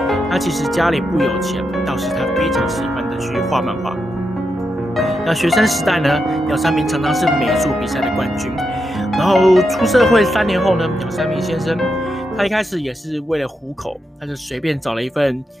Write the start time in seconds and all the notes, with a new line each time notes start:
Already playing: C#3 D#3 F3 A#3 C#4 C5 C#5 D#5 F5 F#5 G#5 A#5
0.00 A#4
0.09 F#1 G#4
0.33 C#4
0.53 A#3
0.64 A#4
0.73 C#2
0.94 F#3
1.15 F3
1.20 C5
1.35 F#3
1.56 C#2
1.73 F#3 C#5
1.96 C#4
2.02 D#5
2.11 C#5
2.16 A#3 C5
2.28 C#5
2.36 C#2 C5
2.55 A#1 A#4
2.77 C#4
2.98 A#3
3.18 A#2
3.35 F#3 C#5
3.56 F3
3.76 F#3
3.96 A#2
4.16 F#3
4.36 C#4
4.57 A#3
4.78 A#2
4.96 G#1 D#5
5.19 G#4
5.40 C4
5.52 F5
5.62 D#2
5.83 D#3
6.04 C#3
6.09 F#5
6.25 D#3
6.47 D#2
6.65 D#3 G#5
6.87 G#4
7.06 C4 F#5
7.27 D#2 F5
7.47 C#2 D#5
7.70 G#4
7.91 C#4
8.02 F5
8.12 G#2
8.32 C#3
8.54 C3
8.58 F#5
8.73 C#3
8.94 G#2
9.13 C#3 G#5
9.35 G#4 F5
9.56 C#4 D#5
9.79 G#2 C#5
10.00 D#2 C5
10.23 F#4
10.45 A#3
10.58 C#5
10.68 A#2
10.90 F#3
11.12 F3
11.18 D#5
11.35 F#3
11.58 A#2
11.79 F2 C5
12.06 F#4
12.31 A3